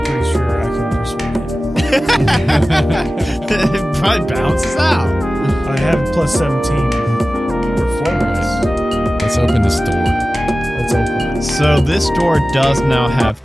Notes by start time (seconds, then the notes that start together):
Already playing: D#1 D#3 A#3 D4 D#4 F4 G4 A#4 D5
0.05 finger snap, shaker
0.20 D#2, shaker
0.34 G#4, high bongo, shaker
0.48 A#3 D4 D#4 F4 G4, kick, shaker
0.63 D#1 G4, shaker
0.78 shaker
0.91 A#1, kick, high bongo, shaker
1.06 shaker
1.19 D#1, finger snap, shaker
1.35 high bongo, shaker
1.49 shaker
1.63 D#1, shaker
1.74 A#3 D4 D#4 F4 G4, kick, high bongo, shaker
1.92 shaker
2.06 D#1, shaker
2.20 high bongo, shaker
2.34 finger snap, shaker
2.49 D#2, shaker
2.62 kick, high bongo, shaker
2.76 A#3 D4 D#4 F4 G4, shaker
2.91 D#1, shaker
3.05 finger snap, shaker
3.20 A#1, kick, high bongo, shaker
3.35 shaker
3.48 D#1 D5, finger snap, shaker
3.63 high bongo, shaker
3.78 shaker
3.92 D#1, shaker
4.04 F3 G#3 C4 D#4 F4 G4 D#5 G5, kick, high bongo, shaker
4.21 shaker
4.35 F1 C5, shaker
4.49 kick, high bongo, shaker
4.63 finger snap, shaker
4.78 F2, shaker
4.91 A#4, high bongo, shaker
5.04 G#3 C4 D#4 F4 G4, kick, shaker
5.21 F1 G#4, shaker
5.35 shaker
5.49 D#1, kick, high bongo, shaker
5.64 shaker
5.77 F1 C5, finger snap, shaker
5.92 high bongo, shaker
6.06 shaker
6.21 F1, shaker
6.32 G#3 A#3 C4 D4 F4 A#4 D5, kick, high bongo, shaker
6.50 shaker
6.63 A#1, shaker
6.78 high bongo, shaker
6.92 finger snap, shaker
7.07 A#2, shaker
7.20 kick, high bongo, shaker
7.33 G#3 C4 D4 F4 A#4, shaker
7.48 F1 A#4, shaker
7.63 finger snap, shaker
7.77 A#1, kick, high bongo, shaker
7.92 shaker
8.05 F1 F5, finger snap, shaker
8.19 G#3 C4 D4 F4 C5, high bongo, shaker
8.35 shaker
8.49 D#1, shaker
8.61 D#3 A#3 D#4 F4 G4 A#4 D#5, kick, closed hi-hat, high bongo, shaker
8.77 closed hi-hat, shaker
8.91 D#1, claves, shaker
9.06 kick, high bongo, shaker
9.20 D#5, finger snap, closed hi-hat, shaker
9.34 D#2, closed hi-hat, shaker
9.48 F5, high bongo, claves, shaker
9.62 A#3 D4 D#4 F4 G4, kick, closed hi-hat, shaker
9.77 D#1 G5, closed hi-hat, shaker
9.92 closed hi-hat, shaker
10.06 A#1, kick, high bongo, claves, shaker
10.20 closed hi-hat, shaker
10.34 D#1 G#5, finger snap, closed hi-hat, shaker
10.48 closed hi-hat, high bongo, shaker
10.64 shaker
10.77 D#1, shaker
10.89 A#3 C4 D4 D#4 F4 G4, kick, closed hi-hat, high bongo
10.93 G5, shaker
11.07 closed hi-hat, shaker
11.20 D#1, claves, shaker
11.35 high bongo, shaker
11.49 G5, finger snap, closed hi-hat, shaker
11.63 D#2, closed hi-hat, shaker
11.77 kick, high bongo, claves, shaker
11.90 A#3 D4 D#4 F4 G4, closed hi-hat, shaker
12.06 D#1 A#5, closed hi-hat, shaker
12.20 finger snap, closed hi-hat, shaker
12.35 A#1, kick, high bongo, shaker
12.49 closed hi-hat, shaker
12.62 D#1 A#4, finger snap, closed hi-hat, shaker
12.77 closed hi-hat, high bongo, shaker
12.92 shaker
13.06 D#1, shaker
13.19 F3 G#3 C4 D#4 F4 G4 D5, kick, closed hi-hat, high bongo, shaker